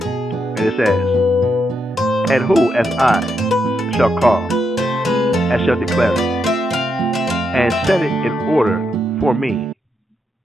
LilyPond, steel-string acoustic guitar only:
\new Staff \with { instrumentName = "Steel-string acoustic guitar" } { \time 7/8 \tempo 4 = 108 b,8 <b d' fis'>8 <b d' fis'>8 fis,8 <b d' fis'>8 b,8 <b d' fis'>8 | a,8 <a c' e'>8 <a c' e'>8 e,8 <a c' e'>8 a,8 <a c' e'>8 | f,8 <a c' f'>8 <a c' f'>8 c8 <a c' f'>8 f,8 <a c' f'>8 | f,8 <a c' f'>8 <a c' f'>8 c8 <a c' f'>8 f,8 <a c' f'>8 |
d8 <a d' fis'>8 <a d' fis'>8 a,8 <a d' fis'>8 d8 <a d' fis'>8 | }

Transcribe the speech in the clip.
And it says, And who, as I, shall call and shall declare it and set it in order for me